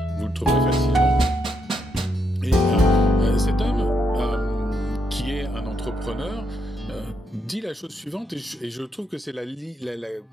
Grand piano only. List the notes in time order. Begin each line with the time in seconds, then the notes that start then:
Already playing: E5
0.46 D3 G#3 B3 E4 G#5
0.95 F#5
2.51 F3 A3 B3 G4
2.72 G2 F3
2.80 A3 B3 G5
3.64 D4
3.71 F4
3.79 A4
3.88 D5
3.98 F5
4.09 A5
4.21 D6
4.33 F6